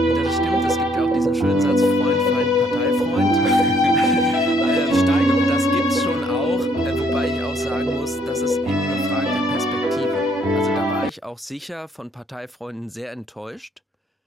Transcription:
Already playing: upright piano E2 B3 E4, violin section B4
0.10 upright piano B4
0.25 violin section G4
0.39 upright piano E4
0.53 upright piano B3
0.69 upright piano B4
0.97 upright piano E4
1.11 upright piano B3
1.26 upright piano B4
1.40 upright piano G2, violin section B4
1.55 upright piano D4
1.69 upright piano B3
1.82 upright piano B4
2.11 upright piano D4
2.26 upright piano B3
2.41 upright piano B4
2.71 upright piano D4
2.85 upright piano B3
3.00 upright piano B4
3.16 upright piano G2, violin section G5
3.30 upright piano E4
3.45 upright piano B3
3.59 upright piano B4
3.88 upright piano E4
4.03 upright piano B3
4.17 upright piano B4
4.33 violin section E5
4.47 upright piano E4
4.61 upright piano B3
4.76 upright piano B4
4.91 upright piano F#2, violin section C#5
5.06 upright piano D4
5.20 upright piano B3
5.36 upright piano B4
5.65 upright piano D4
5.80 upright piano B3
5.96 upright piano B4
6.11 violin section B4
6.27 upright piano D4
6.43 upright piano B3
6.59 upright piano B4
6.75 upright piano E2, violin section E5
6.92 upright piano G4
7.09 upright piano B3
7.23 upright piano B4
7.56 upright piano G4
7.71 upright piano B3
7.87 upright piano B4
8.02 violin section B4
8.19 upright piano G4
8.35 upright piano B3
8.50 upright piano B4
8.65 upright piano G2, cello B3, violin section E5
8.95 cello C#4
9.25 upright piano B3, cello D4, violin section D5
9.56 cello F#4
9.83 cello E4, upright piano G4 B4, violin section B4
10.14 cello D4
10.43 upright piano G2, cello E4, violin section A4
10.73 violin section G4
11.03 upright piano B3, cello B3

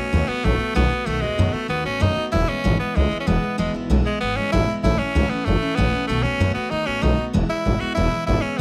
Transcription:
Already playing: tenor saxophone C#4, steel-string acoustic guitar F#4
0.00 steel-string acoustic guitar A3 B3
0.13 upright bass D#2, steel-string acoustic guitar B2 D#3 A3 B3 F#4
0.28 steel-string acoustic guitar A3 B3 F#4, tenor saxophone B3, muted upright bass stroke
0.43 upright bass A1, steel-string acoustic guitar D#3 A3 B3 F#4, tenor saxophone A3
0.59 steel-string acoustic guitar A3 B3 F#4, muted upright bass stroke
0.74 upright bass B1, steel-string acoustic guitar B2 D#3 A3 B3 F#4, tenor saxophone B3
0.90 steel-string acoustic guitar A3 B3 F#4
1.06 upright bass B1, steel-string acoustic guitar B2 D#3 A3 B3 F#4, tenor saxophone A3
1.21 upright bass D#2, tenor saxophone G#3, steel-string acoustic guitar A3 B3 F#4
1.38 upright bass F#2, steel-string acoustic guitar B2 D#3 A3 B3 F#4
1.53 tenor saxophone A3, steel-string acoustic guitar A3 B3 F#4, muted upright bass stroke
1.68 upright bass D#2, steel-string acoustic guitar D#3 A3 B3 F#4, tenor saxophone B3
1.84 upright bass A1, steel-string acoustic guitar A3 B3 F#4, tenor saxophone C#4
2.00 upright bass F#2, steel-string acoustic guitar B2 D#3 A3 B3 F#4, tenor saxophone D#4
2.16 steel-string acoustic guitar A3 B3 F#4, muted upright bass stroke
2.32 upright bass E1, steel-string acoustic guitar E2 B2 E3 G#3 B3 E4, tenor saxophone E4
2.47 steel-string acoustic guitar E3 G#3 B3 E4, tenor saxophone C#4, muted upright bass stroke
2.64 upright bass G#1, steel-string acoustic guitar E2 B2 E3 G#3 B3 E4
2.79 steel-string acoustic guitar E3 G#3 B3 E4, tenor saxophone B3, muted upright bass stroke
2.95 upright bass C#2, steel-string acoustic guitar E3 G#3 B3 E4, tenor saxophone G#3
3.11 steel-string acoustic guitar E3 G#3 B3 E4, muted upright bass stroke
3.20 tenor saxophone C#4
3.27 upright bass E1, steel-string acoustic guitar E2 B2 E3 G#3 B3 E4, tenor saxophone B3
3.42 steel-string acoustic guitar E3 G#3 B3 E4, muted upright bass stroke
3.58 upright bass E1, steel-string acoustic guitar E2 B2 E3 G#3 B3 E4, tenor saxophone G#3
3.74 upright bass G#1, steel-string acoustic guitar E3 G#3 B3 E4
3.90 upright bass B1, steel-string acoustic guitar E2 B2 E3 G#3 B3 E4
4.05 steel-string acoustic guitar E3 G#3 B3 E4, tenor saxophone G#3, muted upright bass stroke
4.20 upright bass G#1, steel-string acoustic guitar E3 G#3 B3 E4, tenor saxophone B3
4.36 upright bass C#2, steel-string acoustic guitar E3 G#3 B3 E4, tenor saxophone C#4
4.52 upright bass G#1, steel-string acoustic guitar E2 B2 E3 G#3 B3 E4, tenor saxophone E4
4.68 steel-string acoustic guitar E3 G#3 B3 E4, muted upright bass stroke
4.83 upright bass A1, steel-string acoustic guitar A2 E3 A3 C#4 E4, tenor saxophone E4
4.98 steel-string acoustic guitar A3 C#4 E4, tenor saxophone C#4, muted upright bass stroke
5.15 upright bass C#2, steel-string acoustic guitar A2 E3 A3 C#4 E4
5.30 steel-string acoustic guitar A3 C#4 E4, tenor saxophone B3, muted upright bass stroke
5.45 upright bass F#1, steel-string acoustic guitar E3 A3 C#4 E4, tenor saxophone A3
5.62 steel-string acoustic guitar A3 C#4 E4
5.75 upright bass A1, steel-string acoustic guitar A2 E3 A3 C#4 E4, tenor saxophone B3
5.93 steel-string acoustic guitar A3 C#4 E4, muted upright bass stroke
6.07 upright bass B1, steel-string acoustic guitar B2 D#3 A3 B3 F#4, tenor saxophone A3
6.23 upright bass D#2, steel-string acoustic guitar A3 B3 F#4, tenor saxophone C#4
6.40 upright bass F#2, steel-string acoustic guitar B2 D#3 A3 B3 F#4
6.54 steel-string acoustic guitar A3 B3 F#4, tenor saxophone B3, muted upright bass stroke
6.70 upright bass D#2, steel-string acoustic guitar D#3 A3 B3 F#4, tenor saxophone D#4
6.86 upright bass A1, steel-string acoustic guitar A3 B3 F#4, tenor saxophone C#4
7.01 upright bass B1, steel-string acoustic guitar B2 D#3 A3 B3 F#4, tenor saxophone D#4
7.17 steel-string acoustic guitar A3 B3 F#4, muted upright bass stroke
7.33 upright bass E1, steel-string acoustic guitar E2 B2 E3 G#3 B3 E4
7.49 steel-string acoustic guitar E3 G#3 B3 E4, tenor saxophone E4
7.65 upright bass G#1, steel-string acoustic guitar E3 G#3 B3 E4
7.80 steel-string acoustic guitar E3 G#3 B3 E4, tenor saxophone F#4
7.95 upright bass E1, steel-string acoustic guitar E2 B2 E3 G#3 B3 E4, tenor saxophone E4
8.11 steel-string acoustic guitar E3 G#3 B3 E4
8.26 upright bass G#1, steel-string acoustic guitar E3 G#3 B3 E4, tenor saxophone E4
8.42 steel-string acoustic guitar E3 G#3 B3 E4, tenor saxophone C#4

